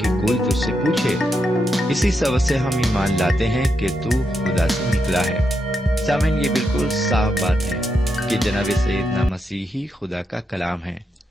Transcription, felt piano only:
\new Staff \with { instrumentName = "Felt piano" } { \time 4/4 \key ees \minor \tempo 4 = 129 fis16 r16 b'16 b16 r16 fis16 r16 b'16 b16 r16 d'16 fis'16 fis'16 f'16 r16 b16 | r1 | r1 | r1 |
r1 | }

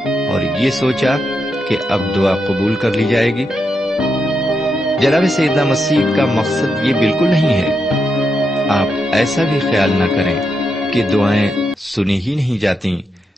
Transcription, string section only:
\new Staff \with { instrumentName = "String section" } { \clef bass \time 4/4 \key g \phrygian \tempo 4 = 61 << { <des f'>2 <g, b'>2 | \key c \phrygian <ees ees'>1 | <des f'>1 | } \\ { aes2 f2 | c'2 bes2 | aes1 | } >> }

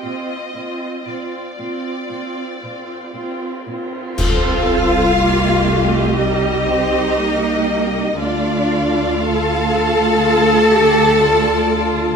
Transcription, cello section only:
\new Staff \with { instrumentName = "Cello section" } { \clef bass \time 4/4 \key c \dorian \tempo 4 = 60 bes,8 bes,8 bes,8 bes,8 bes,8 bes,8 bes,8 bes,8 | f'2 ees'2 | d'4 a'2. | }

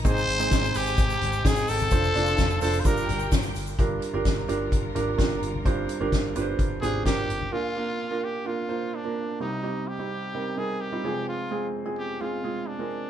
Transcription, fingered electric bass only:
\new Staff \with { instrumentName = "Fingered electric bass" } { \clef bass \time 4/4 \key g \phrygian \tempo 4 = 128 aes,,8 aes,,8 aes,,8 aes,,8 aes,,8 aes,,8 aes,,8 aes,,8 | f,,8 f,,8 f,,8 f,,8 g,,8 g,,8 g,,8 g,,8 | g,,8 r16 g,,16 g,,8 g,,8 g,,8 aes,,8 g,,8 g,,8 | g,,8 r16 g,,16 g,,8 g,,8 g,,8 aes,,8 g,,8 g,,8 |
r1 | r1 | r1 | }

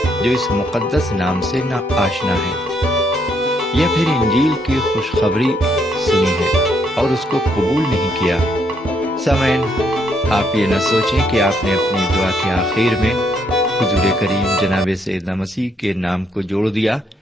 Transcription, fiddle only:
\new Staff \with { instrumentName = "Fiddle" } { \time 12/8 \key a \dorian \tempo 4. = 129 b'2 r1 | d''8 c''8 b'8 a'8 b'8 b'8 d''4 c''8 b'4 a'8 | a'4 g'8 fis'4. a'4. r4. | d''8 c''8 b'8 a'8 c''8 c''8 d''16. a'32 b'8 a'8 g'4 g'8 |
a'1~ a'4 r4 | a'8 g'8 fis'8 g'8 a'8 d''16. d''32 c''8 d''16. d''32 c''8 e''4 c''8 | a'8 d''8 c''8 b'4 a'8 a'8 a'8 g'8 fis'4. | b'4 c''8 b'8 b'8 d''8 e''8 d''8 d''8 e''8 d''8 d''8 | }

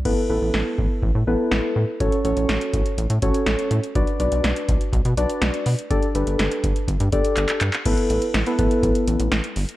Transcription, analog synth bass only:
\new Staff \with { instrumentName = "Analog synth bass" } { \clef bass \time 4/4 \key a \mixolydian \tempo 4 = 123 a,,16 r16 a,,16 a,,16 a,,16 r16 a,,16 r16 a,,16 a,16 a,,16 r16 a,,16 r16 a,16 r16 | a,,16 r16 a,,16 a,,16 a,,16 r16 a,,16 r16 a,,16 a,16 a,,16 r16 a,,16 r16 a,16 r16 | b,,16 r16 b,,16 b,,16 b,,16 r16 b,,16 r16 b,,16 b,16 b,,16 r16 b,,16 r16 b,16 r16 | g,,16 r16 g,,16 g,,16 g,,16 r16 g,,16 r16 g,,16 g,16 g,,16 r16 g,,16 r16 g,16 r16 |
a,,16 r16 a,,16 r16 a,,16 r16 a,,16 r16 a,,16 r16 a,,16 a,,16 a,,16 r16 g,,16 r16 | }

